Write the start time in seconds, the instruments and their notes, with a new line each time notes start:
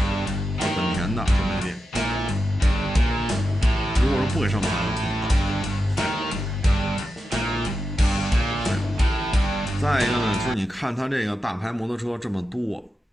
Already playing: fingered electric bass G1, distorted electric guitar G2
0.27 fingered electric bass G1, distorted electric guitar G2, ride
0.58 fingered electric bass D#2, distorted electric guitar D#3, snare, ride
0.93 fingered electric bass G1, distorted electric guitar G2, ride
1.26 fingered electric bass G1, distorted electric guitar G2, kick, ride
1.59 muted distorted electric guitar stroke, muted overdriven electric guitar stroke, muted fingered electric bass stroke, ride
1.93 fingered electric bass A#1, distorted electric guitar A#2, snare, ride
2.27 fingered electric bass G1, distorted electric guitar G2, ride
2.60 fingered electric bass G1, distorted electric guitar G2, kick, ride
2.95 fingered electric bass A#1, distorted electric guitar A#2, kick, ride
3.29 fingered electric bass G1, distorted electric guitar G2, snare, ride
3.62 fingered electric bass A1, distorted electric guitar A2, kick, ride
3.95 fingered electric bass G1, distorted electric guitar G2, kick, ride
4.29 fingered electric bass G1, distorted electric guitar G2, ride
4.47 snare
4.63 fingered electric bass A1, distorted electric guitar A2, snare, ride
4.97 ride
5.30 fingered electric bass G1, distorted electric guitar G2, kick, ride
5.64 fingered electric bass G1, distorted electric guitar G2, ride
5.97 fingered electric bass D#2, distorted electric guitar D#3, snare, ride
6.31 fingered electric bass G1, distorted electric guitar G2, ride
6.64 fingered electric bass G1, distorted electric guitar G2, kick, ride
6.98 muted fingered electric bass stroke, muted overdriven electric guitar stroke, muted distorted electric guitar stroke, ride
7.16 snare
7.32 fingered electric bass A#1, distorted electric guitar A#2, snare, ride
7.65 fingered electric bass G1, distorted electric guitar G2, ride
7.98 fingered electric bass G1, distorted electric guitar G2, kick, crash
8.32 fingered electric bass A#1, distorted electric guitar A#2, kick, ride
8.65 fingered electric bass G1, distorted electric guitar G2, snare, ride
8.99 fingered electric bass A1, distorted electric guitar A2, kick, ride
9.33 fingered electric bass G1, distorted electric guitar G2, kick, ride
9.67 fingered electric bass G1, distorted electric guitar G2, ride
10.00 fingered electric bass A1, distorted electric guitar A2, snare, ride
10.34 ride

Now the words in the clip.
或者本田的专卖店。如果说不给上牌子了怎么办？废了啊，废了。再一个呢，就是你看它这个大牌摩托车这么多